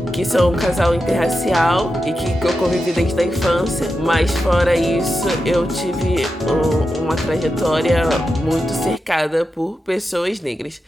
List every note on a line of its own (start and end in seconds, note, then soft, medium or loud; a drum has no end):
0.00 0.11 E1 loud
0.00 0.27 B3 medium
0.00 0.27 E4 medium
0.00 4.12 E4 medium
0.00 0.27 F#4 medium
0.00 0.40 F#4 medium
0.00 0.27 G#4 medium
0.00 4.35 B4 medium
0.00 0.30 C#5 loud
0.00 0.27 D#5 loud
0.00 3.87 F#5 medium
0.00 2.96 G#5 medium
0.07 cross-stick medium
0.07 closed hi-hat soft
0.15 0.27 E1 medium
0.15 closed hi-hat medium
0.31 0.38 B3 medium
0.31 0.38 E4 medium
0.31 0.38 F#4 medium
0.31 0.38 G#4 medium
0.31 0.38 D#5 medium
0.31 cross-stick medium
0.38 0.79 G#1 loud
0.38 kick loud
0.38 open hi-hat loud
0.54 0.62 B3 medium
0.54 0.62 E4 medium
0.54 0.62 F#4 medium
0.54 0.62 G#4 medium
0.54 0.62 D#5 loud
0.54 cross-stick medium
0.62 clap loud
0.62 closed hi-hat medium
0.77 0.83 E2 loud
0.77 kick loud
0.77 closed hi-hat medium
0.85 1.41 E1 loud
0.85 open hi-hat loud
1.01 1.21 E5 loud
1.01 closed hi-hat soft
1.09 2.38 B3 medium
1.09 2.38 E4 medium
1.09 2.38 F#4 medium
1.09 2.38 G#4 medium
1.09 2.38 E5 medium
1.09 closed hi-hat medium
1.25 1.29 F#5 medium
1.32 1.42 F#5 medium
1.32 open hi-hat loud
1.48 1.76 E1 medium
1.48 closed hi-hat medium
1.56 clap loud
1.56 closed hi-hat medium
1.79 1.99 E1 loud
1.79 open hi-hat loud
1.94 2.59 E5 medium
1.94 cross-stick medium
1.94 closed hi-hat soft
2.03 closed hi-hat medium
2.03 reverse cymbal medium
2.18 2.24 E1 medium
2.18 cross-stick medium
2.26 kick loud
2.26 open hi-hat loud
2.42 2.58 B3 medium
2.42 2.58 E4 medium
2.42 2.58 F#4 medium
2.42 2.58 G#4 medium
2.42 2.58 D#5 loud
2.42 cross-stick medium
2.49 clap loud
2.49 closed hi-hat medium
2.65 2.71 G#1 loud
2.65 2.82 B3 medium
2.65 2.82 E4 medium
2.65 2.82 F#4 medium
2.65 2.82 G#4 medium
2.65 2.82 D#5 medium
2.65 closed hi-hat medium
2.73 open hi-hat loud
2.89 closed hi-hat soft
2.96 3.08 F#1 loud
2.96 4.02 A3 medium
2.96 8.98 C#4 medium
2.96 4.02 E4 medium
2.96 8.24 F#4 medium
2.96 4.02 F#4 medium
2.96 4.02 G#4 medium
2.96 8.98 C#5 medium
2.96 4.02 C#5 loud
2.96 kick loud
2.96 closed hi-hat medium
2.96 shaker medium
3.11 8.04 C#5 medium
3.11 shaker soft
3.20 open hi-hat loud
3.35 3.63 F#1 loud
3.35 kick medium
3.35 closed hi-hat medium
3.35 shaker medium
3.43 clap loud
3.43 closed hi-hat medium
3.43 shaker medium
3.58 shaker soft
3.67 3.86 F#1 loud
3.67 open hi-hat loud
3.82 cross-stick medium
3.82 closed hi-hat soft
3.82 shaker medium
3.90 4.02 F#1 medium
3.90 closed hi-hat medium
3.90 shaker medium
4.05 4.13 A3 medium
4.05 4.13 E4 medium
4.05 4.13 F#4 medium
4.05 4.13 G#4 medium
4.05 4.13 C#5 medium
4.05 cross-stick medium
4.05 shaker soft
4.13 4.54 B1 loud
4.13 kick loud
4.13 open hi-hat loud
4.29 4.37 A3 medium
4.29 4.37 E4 medium
4.29 4.37 F#4 medium
4.29 4.37 G#4 medium
4.29 4.37 C#5 loud
4.29 cross-stick medium
4.29 shaker medium
4.37 clap loud
4.37 closed hi-hat medium
4.37 shaker medium
4.52 4.58 F#2 loud
4.52 kick loud
4.52 closed hi-hat medium
4.52 shaker soft
4.60 5.16 F#1 loud
4.60 open hi-hat loud
4.75 4.96 E5 medium
4.75 closed hi-hat soft
4.75 shaker medium
4.83 6.37 A3 medium
4.83 6.37 E4 medium
4.83 6.37 F#4 medium
4.83 6.37 G#4 medium
4.83 6.37 C#5 medium
4.83 closed hi-hat medium
4.83 shaker medium
5.00 5.05 F#5 medium
5.00 shaker soft
5.07 5.17 F#5 medium
5.07 open hi-hat loud
5.23 5.51 F#1 medium
5.23 5.31 B5 medium
5.23 closed hi-hat medium
5.23 shaker medium
5.31 clap loud
5.31 closed hi-hat medium
5.31 shaker medium
5.46 shaker soft
5.54 5.73 F#1 loud
5.54 open hi-hat medium
5.70 cross-stick medium
5.70 closed hi-hat soft
5.70 shaker medium
5.77 5.87 G#5 medium
5.77 closed hi-hat medium
5.77 shaker medium
5.93 5.99 F#1 medium
5.93 5.98 G#5 medium
5.93 cross-stick medium
5.93 shaker soft
6.01 kick loud
6.01 open hi-hat loud
6.17 cross-stick medium
6.17 shaker medium
6.25 clap loud
6.25 closed hi-hat medium
6.40 6.49 E1 medium
6.40 6.46 A3 medium
6.40 6.46 E4 medium
6.40 6.46 F#4 medium
6.40 6.46 G#4 medium
6.40 6.46 C#5 loud
6.40 closed hi-hat medium
6.40 shaker soft
6.48 6.59 A1 medium
6.48 6.63 A3 loud
6.48 6.63 E4 medium
6.48 6.63 F#4 medium
6.48 6.63 G#4 medium
6.48 6.63 C#5 loud
6.48 open hi-hat loud
6.63 6.69 C#2 loud
6.63 closed hi-hat soft
6.63 shaker medium
6.71 6.83 E1 loud
6.71 7.77 B3 medium
6.71 8.98 E4 loud
6.71 7.77 E4 medium
6.71 7.77 F#4 medium
6.71 7.77 G#4 medium
6.71 7.77 D#5 loud
6.71 kick loud
6.71 closed hi-hat medium
6.71 shaker medium
6.87 shaker soft
6.92 8.98 F#5 medium
6.92 open hi-hat loud
7.04 8.98 B4 medium
7.10 7.38 E1 medium
7.10 kick medium
7.10 closed hi-hat medium
7.10 shaker medium
7.18 clap loud
7.18 closed hi-hat medium
7.18 shaker medium
7.33 shaker soft
7.41 7.61 E1 loud
7.41 8.98 G#5 medium
7.41 open hi-hat medium
7.57 cross-stick medium
7.57 closed hi-hat soft
7.57 shaker medium
7.65 7.77 E1 medium
7.65 closed hi-hat medium
7.65 shaker medium
7.80 7.88 B3 medium
7.80 7.88 E4 medium
7.80 7.88 F#4 medium
7.80 7.88 G#4 medium
7.80 7.88 D#5 medium
7.80 cross-stick medium
7.80 shaker soft
7.88 8.29 G#1 loud
7.88 kick loud
7.88 open hi-hat loud
8.03 8.12 B3 medium
8.03 8.12 E4 medium
8.03 8.12 F#4 medium
8.03 8.12 G#4 medium
8.03 8.12 D#5 loud
8.03 cross-stick medium
8.03 shaker medium
8.12 clap loud
8.12 closed hi-hat medium
8.12 shaker medium
8.27 8.33 E2 medium
8.27 kick loud
8.27 closed hi-hat medium
8.27 shaker soft
8.35 8.91 E1 loud
8.35 open hi-hat medium
8.51 8.71 E5 medium
8.51 closed hi-hat soft
8.51 shaker medium
8.59 8.98 B3 medium
8.59 8.98 E4 medium
8.59 8.98 F#4 medium
8.59 8.98 G#4 medium
8.59 8.98 E5 medium
8.59 closed hi-hat medium
8.74 8.79 F#5 medium
8.74 shaker soft
8.82 8.92 F#5 medium
8.82 open hi-hat loud